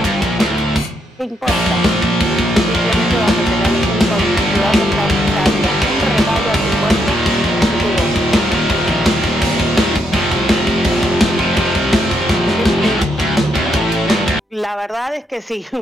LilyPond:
<<
  \new Staff \with { instrumentName = "Distorted electric guitar" } { \clef bass \time 4/4 \key bes \major \tempo 4 = 166 g,8 bes,8 d,4 r2 | <bes, f bes>2.~ <bes, f bes>8 <bes, f bes>8 | <bes, f bes>2.~ <bes, f bes>8 <bes, f bes>8 | <g, d g>2.~ <g, d g>8 <g, d g>8 |
<g, d g>2.~ <g, d g>8 <ees, bes, ees>8~ | <ees, bes, ees>2. <ees, bes, ees>8 <ees, bes, ees>8~ | <ees, bes, ees>2. <ees, bes, ees>8 r8 | <f, c f>2.~ <f, c f>8 <f, c f>8 |
<f, c f>2.~ <f, c f>8 <f, c f>8 | d,8 d,8 d,8 ees,8 a,4 g,8 d,8 | }
  \new Staff \with { instrumentName = "Picked electric bass" } { \clef bass \time 4/4 \key bes \major g,,8 bes,,8 d,,4 r2 | bes,,8 f,8 bes,,8 bes,,8 ees,8 bes,,8 bes,,8 bes,,8 | bes,,8 f,8 bes,,8 bes,,8 ees,8 bes,,8 bes,,8 f,,8 | g,,8 d,8 g,,8 g,,8 c,8 g,,8 g,,8 g,,8 |
g,,8 d,8 g,,8 g,,8 c,8 g,,8 d,,8 ees,,8 | ees,,8 bes,,8 ees,,8 ees,,8 g,,8 ees,,8 ees,,8 ees,,8 | ees,,8 bes,,8 ees,,8 ees,,8 g,,8 ees,,8 ees,,8 e,,8 | f,,8 c,8 f,,8 f,,8 bes,,8 f,,8 f,,8 f,,8 |
f,,8 c,8 f,,8 f,,8 bes,,8 f,,8 f,,8 c,8 | d,,8 d,,8 d,,8 ees,,8 a,,4 g,,8 d,,8 | }
  \new DrumStaff \with { instrumentName = "Drums" } \drummode { \time 4/4 <bd cymr>8 <bd cymr>8 <cymr sn>8 cymr8 <cymc bd>4 r4 | <cymc bd>8 <cymc bd>8 <cymc bd sn>8 <cymc bd>8 <cymc bd>8 <cymc bd>8 <cymc bd sn>8 <cymc bd>8 | <cymc bd>8 <cymc bd>8 <cymc bd sn>8 <cymc bd>8 <cymc bd>8 <cymc bd>8 <cymc bd sn>8 <cymc bd>8 | <cymc bd>8 <cymc bd>8 <cymc bd sn>8 <cymc bd>8 <cymc bd>8 <cymc bd>8 <cymc bd sn>8 <cymc bd>8 |
<cymc bd>8 <cymc bd>8 <cymc bd sn>8 <cymc bd>8 <cymc bd>8 <cymc bd>8 <cymc bd sn>8 <cymc bd>8 | <cymc bd>8 <cymc bd>8 <cymc bd sn>8 <cymc bd>8 <cymc bd>8 <cymc bd>8 <cymc bd sn>8 <cymc bd>8 | <cymc bd>8 <cymc bd>8 <cymc bd sn>8 <cymc bd>8 <cymc bd>8 <cymc bd>8 <cymc bd sn>8 <cymc bd>8 | <cymc bd>8 <cymc bd>8 <cymc bd sn>8 <cymc bd>8 <cymc bd>8 <cymc bd>8 <cymc bd sn>8 <cymc bd>8 |
<cymc bd>8 <cymc bd>8 <cymc bd sn>8 <cymc bd>8 <bd sn>8 sn8 <bd sn>8 sn8 | <bd cymr>8 <bd cymr>8 <cymr sn>8 <bd cymr>8 <bd cymr>8 cymr8 <cymr sn>8 <bd cymr>8 | }
>>